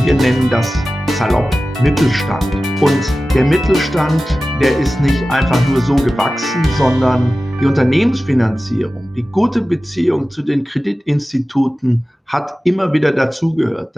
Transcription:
Already playing: clean electric guitar G2 F#4 E5
0.09 fingered electric bass G1, kick
0.19 clean electric guitar B4 D5, snare, closed hi-hat
0.31 snare
0.39 clean electric guitar C4 B4, closed hi-hat
0.51 clean electric guitar D4
0.63 clean electric guitar G3, closed hi-hat
0.75 fingered electric bass G1, kick
0.85 clean electric guitar D4 D5, closed hi-hat
1.08 clean electric guitar A4 B4, snare, closed hi-hat
1.30 fingered electric bass G1, clean electric guitar F#4, kick, closed hi-hat
1.52 fingered electric bass G1, clean electric guitar G2 B4, kick, closed hi-hat
1.75 clean electric guitar F#4 E5, closed hi-hat
1.86 fingered electric bass G1, kick
1.97 clean electric guitar B4 D5, snare, closed hi-hat
2.19 clean electric guitar D4 B4, closed hi-hat
2.41 fingered electric bass G2, clean electric guitar G3, kick, closed hi-hat
2.52 fingered electric bass G2, kick
2.63 clean electric guitar D4 D5, closed hi-hat
2.76 snare
2.85 clean electric guitar A4 B4, snare, closed hi-hat
3.07 fingered electric bass D2, clean electric guitar D3, kick, snare, closed hi-hat
3.29 fingered electric bass D2, clean electric guitar F#4 C5, kick, closed hi-hat
3.52 clean electric guitar B4 E5, closed hi-hat
3.64 fingered electric bass D2, kick
3.74 clean electric guitar C4 D5, snare, closed hi-hat
3.96 clean electric guitar A3 B4, closed hi-hat
4.08 snare
4.19 clean electric guitar C4, closed hi-hat
4.30 fingered electric bass D2, kick
4.41 clean electric guitar D5, closed hi-hat
4.63 clean electric guitar F#4 A4, snare, closed hi-hat
4.85 fingered electric bass B1, clean electric guitar D3, kick, snare, closed hi-hat
5.08 fingered electric bass A#1, clean electric guitar A#2 A4, kick, closed hi-hat
5.31 clean electric guitar F4 E5, closed hi-hat
5.42 fingered electric bass A#1, kick
5.53 clean electric guitar G4 D5, snare, closed hi-hat
5.63 clean electric guitar A4, snare
5.75 clean electric guitar D4, closed hi-hat
5.97 fingered electric bass A#2, clean electric guitar A#3, kick, closed hi-hat
6.08 fingered electric bass A#2, kick
6.19 clean electric guitar C4 D5, closed hi-hat
6.31 clean electric guitar D4
6.42 clean electric guitar G4 A4, snare
6.64 fingered electric bass G1, clean electric guitar G2 G3 G4, kick, crash
6.68 clean electric guitar D4 B4
6.72 clean electric guitar B4 D5
6.77 clean electric guitar G5
7.53 clean electric guitar D5
7.59 clean electric guitar G5

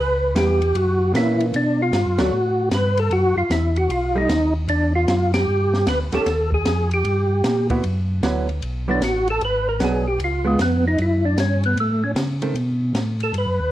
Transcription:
Already playing: tonewheel organ C#2
0.00 tonewheel organ B4
0.35 tonewheel organ E2 G4, hollow-body jazz guitar G3 B3 E4, snare, hi-hat pedal, ride
0.62 ride
0.75 tonewheel organ F#2 F#4, ride
1.13 tonewheel organ A#2 E4, hollow-body jazz guitar E3 A#3 C#4, snare, hi-hat pedal, ride
1.40 ride
1.54 tonewheel organ B2 D4, ride
1.82 tonewheel organ F4
1.92 tonewheel organ G2, snare, hi-hat pedal, ride
2.06 tonewheel organ F#2
2.19 tonewheel organ D2 F#4, hollow-body jazz guitar F#3 A3 D4, snare, ride
2.33 tonewheel organ A2
2.71 tonewheel organ G2 B4, snare, hi-hat pedal, ride
2.97 tonewheel organ A4, ride
3.11 tonewheel organ F#2 F#4, ride
3.37 tonewheel organ F#2 F4
3.50 tonewheel organ E2 E4, snare, hi-hat pedal, ride
3.76 tonewheel organ F#4, ride
3.89 tonewheel organ B1 F4, ride
4.16 hollow-body jazz guitar G3 A3 D#4, tonewheel organ D#4
4.29 tonewheel organ D#2, snare, hi-hat pedal, ride
4.68 tonewheel organ E2 D4, ride
4.96 tonewheel organ F4
5.08 tonewheel organ F#2, snare, hi-hat pedal, ride
5.34 tonewheel organ G4, snare, ride
5.48 tonewheel organ G2
5.74 snare
5.86 tonewheel organ D2 B4, snare, hi-hat pedal, ride
6.12 tonewheel organ D2 A4, hollow-body jazz guitar D#3 A3 C#4 G4, snare, ride
6.26 tonewheel organ D#2, snare, ride
6.52 tonewheel organ G#4, kick
6.65 tonewheel organ F2, snare, hi-hat pedal, ride
6.91 tonewheel organ G4, ride
7.04 tonewheel organ G2, ride
7.44 tonewheel organ A#2, snare, hi-hat pedal, ride
7.70 hollow-body jazz guitar D3 B3 E4 F#4, kick, ride
7.83 tonewheel organ F#2, ride
8.23 tonewheel organ D2, hollow-body jazz guitar D3 F#3 B3 E4, snare, hi-hat pedal, ride
8.49 ride
8.62 tonewheel organ B1, ride
8.88 hollow-body jazz guitar D3 F#3 B3 E4, tonewheel organ D4
9.01 tonewheel organ A1 F#4, snare, hi-hat pedal, ride
9.27 tonewheel organ A4, ride
9.41 tonewheel organ G#1 B4, ride
9.69 tonewheel organ A#4
9.80 tonewheel organ B1 G#4, hollow-body jazz guitar F#3 B3 D4, snare, hi-hat pedal, ride
10.08 tonewheel organ G4
10.19 tonewheel organ C#2, ride
10.24 tonewheel organ F4
10.45 hollow-body jazz guitar G#3 B3 F4, tonewheel organ G#3
10.59 tonewheel organ F2 B3, snare, hi-hat pedal, ride
10.88 tonewheel organ D#4
10.98 tonewheel organ F#2 E4, ride
11.25 tonewheel organ D4
11.37 tonewheel organ G2 C#4, snare, hi-hat pedal, ride
11.63 tonewheel organ B3, ride
11.76 tonewheel organ A2, ride
11.80 tonewheel organ A3
12.04 tonewheel organ C#4
12.15 tonewheel organ C#3, snare, hi-hat pedal, ride
12.42 hollow-body jazz guitar D#3 A3 C4, ride
12.54 tonewheel organ B2, ride
12.94 tonewheel organ A2, snare, hi-hat pedal, ride
13.20 tonewheel organ A4, ride
13.33 tonewheel organ G2, ride
13.38 tonewheel organ B4
13.46 tonewheel organ F#2
13.60 tonewheel organ D#2

